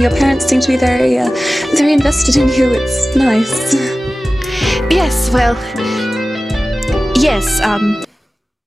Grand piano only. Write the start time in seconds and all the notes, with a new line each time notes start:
Already playing: B3 E4 F#4 G4 A4
0.09 E3 B3 F#4
0.14 G4 D5
1.22 E3 B3 F#4
1.27 G4 D5
2.35 C3 C4 D4
2.40 E4 C5
3.49 C3 C4 D4
3.53 E4 D5
4.61 A2 A3 B3
4.66 G4 B4
4.71 C4
5.74 A2 A3 C4
5.78 G4 B4
6.88 E3 B3 D4
6.92 F#4 G4
8.01 E3 B3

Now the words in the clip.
Your parents seem to be very, uh, very invested in you. It's nice. Yes, well, yes, um,